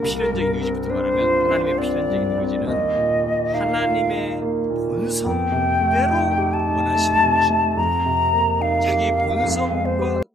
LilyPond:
<<
  \new Staff \with { instrumentName = "Flute" } { \time 3/4 \key ees \major \tempo 4 = 70 bes'4 c''4 d''4 | ees''4 f''4 r4 | g''4. a''4. | bes''4 f''4. c''8 | }
  \new Staff \with { instrumentName = "Grand piano" } { \time 3/4 \key ees \major \tuplet 3/2 { c,8 g,8 c'8 d'8 f'8 d'8 c'8 g,8 c'8 } | \tuplet 3/2 { ees,8 bes,8 bes8 ees'8 f'8 ees'8 bes8 bes,8 bes8 } | \tuplet 3/2 { f,8 c8 a8 ees'8 g'8 ees'8 a8 c8 a8 } | \tuplet 3/2 { f,8 c8 bes8 ees'8 g'8 ees'8 f,8 aes8 <g' c''>8 } | }
>>